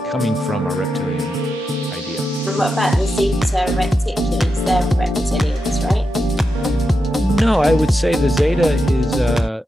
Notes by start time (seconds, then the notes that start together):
Already playing: A#3 D4 C5 D5 A5 D6, riser
0.20 D3 A#3 C4 A4, shaker
0.35 shaker
0.45 A4, shaker
0.60 D3 A#3 C4 A#4
0.70 A#4, shaker
0.84 shaker
0.94 D3 A#3 C4 A4, shaker
1.19 shaker
1.34 D3 A#3 C4 A4, shaker
1.44 shaker
1.68 D3 A#3 C4 A4, shaker
1.83 shaker
1.93 shaker
2.18 D3 A#3 C4 A4, shaker
2.34 shaker
2.43 shaker
2.58 D3 A#3 C4 A#4
2.67 shaker
2.83 shaker
2.92 F3 A#3 D4 G4 D5 F5, kick, closed hi-hat, crash, shaker
3.08 closed hi-hat
3.18 G1, open hi-hat, shaker
3.32 F3 A#3 D4 G4, shaker
3.42 kick, clap, closed hi-hat, shaker
3.57 closed hi-hat
3.67 G1 F3 A#3 D4 G4, open hi-hat, shaker
3.82 closed hi-hat, shaker
3.91 kick, closed hi-hat, shaker
4.16 G1 F3 A#3 D4 G4, open hi-hat, shaker
4.32 closed hi-hat, shaker
4.41 kick, clap, closed hi-hat, shaker
4.56 F3 A#3 D4 A4
4.66 G1, open hi-hat, shaker
4.81 closed hi-hat, shaker
4.90 F3 A#3 D4 G4, kick, closed hi-hat, shaker
5.06 closed hi-hat
5.15 G1, open hi-hat, shaker
5.31 F3 A#3 D4 G4, shaker
5.40 kick, clap, closed hi-hat, shaker
5.56 closed hi-hat
5.65 G1 F3 A#3 D4 G4, open hi-hat, shaker
5.80 closed hi-hat, shaker
5.90 kick, closed hi-hat, shaker
6.15 G1 F3 A#3 D4 G4, open hi-hat, shaker
6.29 closed hi-hat, shaker
6.40 kick, clap, closed hi-hat, shaker
6.55 D3 A#3 C4 A#4
6.64 A#1 C5 D5 A5, open hi-hat, shaker
6.79 closed hi-hat, shaker
6.89 D3 A#3 C4 A4, kick, closed hi-hat, shaker
7.05 closed hi-hat
7.14 A#1, open hi-hat, shaker
7.29 D3 A#3 C4 A4, shaker
7.39 kick, clap, closed hi-hat
7.54 closed hi-hat
7.64 A#1 D3 A#3 C4 A4, open hi-hat, shaker
7.79 closed hi-hat, shaker
7.88 kick, closed hi-hat, shaker
8.13 A#1 D3 A#3 C4 A4, open hi-hat, shaker
8.28 closed hi-hat, shaker
8.38 kick, clap, closed hi-hat, shaker
8.53 D3 A#3 C4 A#4
8.63 A#1, open hi-hat, shaker
8.78 closed hi-hat, shaker
8.88 D3 A#3 C4 A4, kick, closed hi-hat, shaker
9.03 closed hi-hat
9.12 A#1, open hi-hat, shaker
9.27 D3 A#3 C4 A4, closed hi-hat, shaker
9.37 kick, clap, closed hi-hat